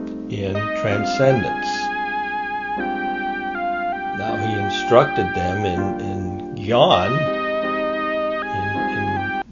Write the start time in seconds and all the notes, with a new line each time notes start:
Already playing: F2 G3 A3 C4 D#4
0.55 D#5
0.89 F2 G3 G#3 C4 D4 F4 F5
1.30 G#5
2.77 F2 G3 G#3 C4 D4 F4 G5
3.55 F5
3.92 G5
4.26 D#2 G3 A#3 D4 F4
5.75 D#2 F#3 A#3 D4 F4
5.83 G3
6.92 D#5
7.25 F2 G#3 C4 D#4 G4
7.62 F2 G#3 C4 D#4 G4
8.42 G#5
8.74 F2 G#3 C4 D#4 F4
8.83 G3
9.16 G5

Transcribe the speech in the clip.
in transcendence. Now he instructed them in, in Gyan, in, in